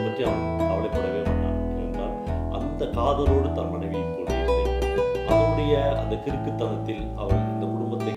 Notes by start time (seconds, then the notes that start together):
Already playing: A2 E4 G4
0.24 E2 A2 E4
0.59 G2 E4
0.92 E2 F#2 B3
1.25 E1 E2 G#3
1.94 G#3
2.26 E1 E2
2.61 D4
2.93 E1
3.26 E2 D4
3.94 B4
4.27 B1 E2 G4
4.48 B4
4.65 G4
4.82 G4
4.96 B1 B4
5.15 G4
5.28 A1 A2 E4
5.96 C#4
6.28 A1 A2
6.64 G3
6.98 A1
7.29 A2 G3
8.00 G4